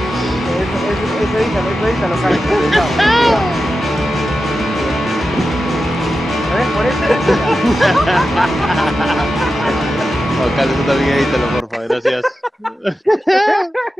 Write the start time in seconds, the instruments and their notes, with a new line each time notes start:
Already playing: overdriven electric guitar B2 F#3 B3
0.09 picked electric bass B1, distorted electric guitar B2 F#3 B3, snare
0.25 picked electric bass E1, distorted electric guitar E2 B2 E3, kick, open hi-hat
0.42 picked electric bass E1, distorted electric guitar E2 B2 E3, snare
0.56 picked electric bass E1, distorted electric guitar E2 B2 E3, kick, open hi-hat
0.72 distorted electric guitar E2 B2 E3, snare
0.87 picked electric bass E1, distorted electric guitar E2 B2 E3, kick, open hi-hat
1.04 distorted electric guitar E2 B2 E3, snare
1.20 picked electric bass E1, distorted electric guitar E2 B2 E3, kick, open hi-hat
1.35 picked electric bass E1, distorted electric guitar E2 B2 E3, snare
1.50 picked electric bass E1, distorted electric guitar E2 B2 E3, kick, snare
1.66 picked electric bass E1, distorted electric guitar E2 B2 E3
1.81 picked electric bass C#2, distorted electric guitar E2 B2 E3, kick, snare
1.97 distorted electric guitar E2 B2 E3
2.12 picked electric bass B1, distorted electric guitar B2 F#3 B3, kick, snare
2.28 distorted electric guitar B2 F#3 B3, snare
2.42 picked electric bass D2, distorted electric guitar D3 A3 D4, kick, snare
2.58 picked electric bass D2, distorted electric guitar D3 A3 D4, snare
2.72 picked electric bass E1, distorted electric guitar E2 B2 E3, kick, crash
2.88 picked electric bass E1, distorted electric guitar E2 B2 E3, snare
3.04 distorted electric guitar E2 B2 E3, picked electric bass E2, kick, ride
3.19 picked electric bass D2, distorted electric guitar E2 B2 E3, snare
3.28 kick
3.35 picked electric bass E1, distorted electric guitar E2 B2 E3, kick, ride
3.51 picked electric bass G#1, distorted electric guitar E2 B2 E3, snare
3.59 kick
3.66 distorted electric guitar E2 B2 E3, picked electric bass E2, kick, ride
3.80 picked electric bass D2, distorted electric guitar D3 A3 D4, snare
3.96 picked electric bass D2, distorted electric guitar D3 A3 D4, kick, ride
4.13 picked electric bass D2, distorted electric guitar D3 A3 D4, snare
4.27 picked electric bass D2, distorted electric guitar D3 A3 D4, kick, ride
4.43 picked electric bass D2, distorted electric guitar D3 A3 D4, snare
4.52 kick
4.59 picked electric bass A2, distorted electric guitar D3 A3 D4, kick, ride
4.73 picked electric bass D2, distorted electric guitar D3 A3 D4, snare
4.82 kick
4.88 picked electric bass D2, distorted electric guitar D3 A3 D4, kick, ride
5.04 picked electric bass A2, distorted electric guitar D3 A3 D4, snare
5.20 picked electric bass E1, distorted electric guitar E2 B2 E3, kick, ride
5.34 picked electric bass E1, distorted electric guitar E2 B2 E3, snare
5.51 distorted electric guitar E2 B2 E3, picked electric bass E2, kick, ride
5.66 picked electric bass D2, distorted electric guitar E2 B2 E3, snare
5.75 kick
5.81 picked electric bass E1, distorted electric guitar E2 B2 E3, kick, ride
5.97 picked electric bass G#1, distorted electric guitar E2 B2 E3, snare
6.06 kick
6.13 picked electric bass E1, distorted electric guitar E2 B2 E3, kick, ride
6.28 picked electric bass D2, distorted electric guitar D3 A3 D4, snare
6.43 picked electric bass D2, distorted electric guitar D3 A3 D4, kick, ride
6.58 picked electric bass D2, distorted electric guitar D3 A3 D4, snare
6.74 picked electric bass D2, distorted electric guitar D3 A3 D4, kick, ride
6.90 picked electric bass D2, distorted electric guitar D3 A3 D4, snare
6.97 kick
7.04 picked electric bass A2, distorted electric guitar D3 A3 D4, kick, ride
7.20 picked electric bass D2, distorted electric guitar D3 A3 D4, snare
7.28 kick
7.36 picked electric bass D2, distorted electric guitar D3 A3 D4, kick, ride
7.50 picked electric bass F#2, distorted electric guitar D3 A3 D4, snare
7.66 picked electric bass E1, distorted electric guitar E2 B2 E3, kick, crash
7.81 picked electric bass E1, distorted electric guitar E2 B2 E3, snare
7.96 distorted electric guitar E2 B2 E3, picked electric bass E2, kick, ride
8.12 picked electric bass D2, distorted electric guitar E2 B2 E3, snare
8.20 kick
8.27 picked electric bass E1, distorted electric guitar E2 B2 E3, kick, ride
8.42 picked electric bass G#1, distorted electric guitar E2 B2 E3, snare
8.51 kick
8.58 picked electric bass E1, distorted electric guitar E2 B2 E3, kick, ride
8.73 picked electric bass D2, distorted electric guitar D3 A3 D4, snare
8.88 picked electric bass D2, distorted electric guitar D3 A3 D4, kick, ride
9.04 picked electric bass D2, distorted electric guitar D3 A3 D4, snare
9.19 picked electric bass D2, distorted electric guitar D3 A3 D4, kick, ride
9.34 picked electric bass D2, distorted electric guitar D3 A3 D4, snare
9.43 kick
9.50 picked electric bass A2, distorted electric guitar D3 A3 D4, kick, ride
9.65 picked electric bass D2, distorted electric guitar D3 A3 D4, snare
9.74 kick
9.80 picked electric bass D2, distorted electric guitar D3 A3 D4, kick, ride
9.96 picked electric bass A2, distorted electric guitar D3 A3 D4, snare
10.12 picked electric bass E1, distorted electric guitar E2 B2 E3, kick, ride
10.25 picked electric bass E1, distorted electric guitar B2 E3, snare
10.30 distorted electric guitar E2
10.43 picked electric bass E2, distorted electric guitar E2 B2 E3, kick, ride
10.56 picked electric bass D2, distorted electric guitar E2 B2 E3, snare
10.66 kick
10.73 picked electric bass E1, distorted electric guitar E2 B2 E3, kick, ride
10.88 picked electric bass G#1, distorted electric guitar E2 B2 E3, snare
10.96 kick
11.03 picked electric bass E1, distorted electric guitar E2 B2 E3, kick, ride
11.19 picked electric bass D2, distorted electric guitar D3 A3 D4, snare
11.33 picked electric bass D2, distorted electric guitar D3 A3 D4, kick, snare
11.49 picked electric bass D2, distorted electric guitar D3 A3 D4